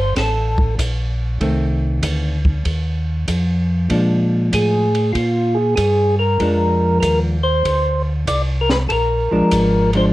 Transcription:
0.00 0.14 G1 medium
0.00 0.15 C5 medium
0.16 0.76 A1 medium
0.16 0.75 A4 medium
0.16 kick soft
0.16 snare soft
0.16 ride medium
0.58 kick soft
0.78 1.39 A#1 medium
0.78 kick soft
0.78 hi-hat pedal medium
0.78 ride medium
1.41 2.01 C2 medium
1.41 2.37 D#3 soft
1.41 2.37 A3 medium
1.41 2.37 C4 medium
1.41 kick soft
1.41 ride medium
2.03 2.64 D2 medium
2.03 kick soft
2.03 hi-hat pedal medium
2.03 ride medium
2.45 kick soft
2.65 3.26 D#2 medium
2.65 kick soft
2.65 ride medium
3.28 3.88 F2 medium
3.28 kick soft
3.28 hi-hat pedal medium
3.28 ride medium
3.90 4.51 A#2 medium
3.90 4.86 F3 soft
3.90 4.86 G#3 soft
3.90 4.87 D4 medium
3.90 kick soft
3.90 ride medium
4.52 5.13 A2 medium
4.52 5.12 G#4 medium
4.52 kick soft
4.52 hi-hat pedal medium
4.52 ride medium
4.95 ride soft
5.13 5.76 A#2 medium
5.13 5.57 F4 medium
5.13 kick soft
5.13 ride medium
5.55 5.75 G#4 medium
5.76 6.38 G2 medium
5.76 6.16 G#4 medium
5.76 kick soft
5.76 hi-hat pedal soft
5.76 ride medium
6.19 6.98 A#4 medium
6.40 7.01 F2 medium
6.40 7.36 F3 soft
6.40 7.36 G#3 soft
6.40 7.37 D4 medium
6.40 kick soft
6.40 ride soft
7.00 7.63 D#2 medium
7.00 7.20 A#4 medium
7.00 kick soft
7.00 hi-hat pedal medium
7.00 ride medium
7.43 8.02 C5 loud
7.65 8.26 D2 medium
7.65 kick soft
7.65 ride medium
8.27 8.88 C2 medium
8.27 8.42 D5 loud
8.27 kick soft
8.27 hi-hat pedal medium
8.27 ride medium
8.61 8.70 A#4 medium
8.70 8.78 B4 medium
8.70 snare medium
8.89 9.29 A#1 medium
8.89 8.92 A4 medium
8.89 9.91 A#4 medium
8.89 kick soft
8.89 ride medium
9.31 9.42 A#1 soft
9.31 9.89 F3 medium
9.31 9.90 G#3 medium
9.31 9.90 D4 medium
9.51 10.12 G#1 medium
9.51 kick soft
9.51 hi-hat pedal soft
9.51 ride medium
9.93 10.12 F3 medium
9.93 10.12 G#3 medium
9.93 10.12 D4 medium
9.93 ride soft
9.97 10.06 C5 medium

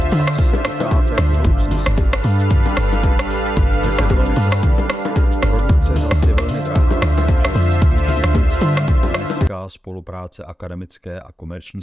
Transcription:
0.00 1.40 D3 medium
0.00 9.47 D4 medium
0.00 1.40 F4 medium
0.00 1.41 C5 medium
0.00 1.40 E5 medium
0.00 shaker medium
0.12 0.37 D3 loud
0.12 open hi-hat medium
0.12 shaker loud
0.27 cross-stick loud
0.27 shaker medium
0.38 kick loud
0.38 low conga medium
0.38 shaker medium
0.53 high bongo medium
0.53 low bongo medium
0.53 shaker medium
0.65 cross-stick loud
0.65 open hi-hat medium
0.65 shaker medium
0.80 low bongo medium
0.80 shaker medium
0.91 kick medium
0.91 high bongo medium
0.91 shaker medium
1.07 shaker medium
1.18 1.43 D2 loud
1.18 cross-stick medium
1.18 open hi-hat medium
1.18 shaker medium
1.34 shaker medium
1.44 1.84 G1 loud
1.44 5.65 G3 medium
1.44 5.65 A4 medium
1.44 5.65 B4 medium
1.44 5.65 F5 medium
1.44 kick loud
1.44 low conga medium
1.44 shaker medium
1.60 shaker medium
1.71 open hi-hat medium
1.71 low conga medium
1.71 shaker medium
1.86 2.22 G1 loud
1.86 cross-stick loud
1.86 shaker medium
1.98 kick loud
1.98 high bongo medium
1.98 low bongo medium
1.98 shaker medium
2.13 cross-stick medium
2.13 shaker medium
2.24 2.64 G2 loud
2.24 open hi-hat medium
2.24 shaker loud
2.40 shaker medium
2.50 kick loud
2.50 low conga medium
2.50 shaker medium
2.66 high bongo medium
2.66 low bongo medium
2.66 shaker soft
2.77 3.32 G1 medium
2.77 cross-stick loud
2.77 open hi-hat medium
2.77 shaker medium
2.93 low bongo medium
2.93 shaker medium
3.03 kick medium
3.03 high bongo medium
3.03 shaker medium
3.19 cross-stick loud
3.19 shaker medium
3.30 3.55 A1 loud
3.30 open hi-hat medium
3.30 shaker medium
3.46 shaker medium
3.57 3.96 G1 loud
3.57 kick loud
3.57 low conga medium
3.57 shaker medium
3.73 shaker medium
3.83 open hi-hat medium
3.83 low conga medium
3.83 shaker medium
3.98 4.34 G1 loud
3.98 cross-stick medium
3.98 low bongo medium
3.98 shaker soft
4.10 kick medium
4.10 high bongo medium
4.10 low bongo medium
4.10 shaker medium
4.25 shaker medium
4.36 4.62 G2 loud
4.36 open hi-hat medium
4.36 shaker loud
4.52 cross-stick loud
4.52 shaker medium
4.63 kick loud
4.63 low conga medium
4.63 shaker medium
4.78 high bongo medium
4.78 low bongo medium
4.78 shaker soft
4.90 cross-stick loud
4.90 open hi-hat medium
4.90 shaker loud
5.05 low bongo medium
5.05 shaker medium
5.16 kick medium
5.16 high bongo medium
5.16 shaker medium
5.32 shaker medium
5.43 5.68 G1 medium
5.43 cross-stick medium
5.43 open hi-hat medium
5.43 shaker medium
5.58 shaker medium
5.69 6.09 D2 loud
5.69 9.47 D3 medium
5.69 9.47 F4 medium
5.69 9.47 C5 medium
5.69 9.47 E5 medium
5.69 kick loud
5.69 low conga medium
5.69 shaker medium
5.85 shaker medium
5.96 open hi-hat soft
5.96 low conga medium
5.96 shaker medium
6.11 6.51 D2 loud
6.11 cross-stick medium
6.11 shaker soft
6.22 kick loud
6.22 high bongo medium
6.22 low bongo medium
6.22 shaker medium
6.38 cross-stick loud
6.38 shaker medium
6.49 6.89 D3 loud
6.49 open hi-hat medium
6.49 shaker loud
6.65 shaker medium
6.75 kick loud
6.75 low conga medium
6.75 shaker medium
6.91 high bongo medium
6.91 low bongo medium
6.91 shaker medium
7.02 7.52 D2 loud
7.02 cross-stick loud
7.02 open hi-hat medium
7.02 shaker medium
7.18 low bongo medium
7.18 shaker medium
7.28 kick medium
7.28 high bongo medium
7.28 shaker medium
7.45 cross-stick loud
7.45 shaker medium
7.55 7.80 F2 loud
7.55 open hi-hat medium
7.55 shaker medium
7.71 shaker medium
7.82 8.21 D2 loud
7.82 kick loud
7.82 low conga medium
7.82 shaker medium
7.98 shaker medium
8.08 open hi-hat medium
8.08 low conga medium
8.08 shaker medium
8.24 8.59 D2 loud
8.24 cross-stick loud
8.24 shaker medium
8.35 kick loud
8.35 high bongo medium
8.35 low bongo medium
8.35 shaker medium
8.50 shaker medium
8.61 8.86 D3 loud
8.61 open hi-hat medium
8.61 shaker loud
8.77 cross-stick loud
8.77 shaker medium
8.88 kick loud
8.88 low conga medium
8.88 shaker medium
9.03 high bongo medium
9.03 low bongo medium
9.03 shaker medium
9.14 cross-stick loud
9.14 open hi-hat medium
9.14 shaker loud
9.30 low bongo medium
9.30 shaker medium
9.41 kick medium
9.41 high bongo medium
9.41 shaker medium

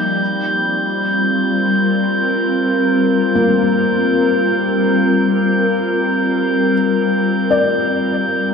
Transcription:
0.00 8.53 G3 medium
0.00 1.79 A#3 medium
0.00 8.53 C4 medium
0.00 1.28 G4 medium
0.00 8.53 G6 medium
0.21 8.53 F4 medium
1.11 8.53 A#4 medium
3.35 6.71 A#3 medium
7.50 8.53 D5 medium

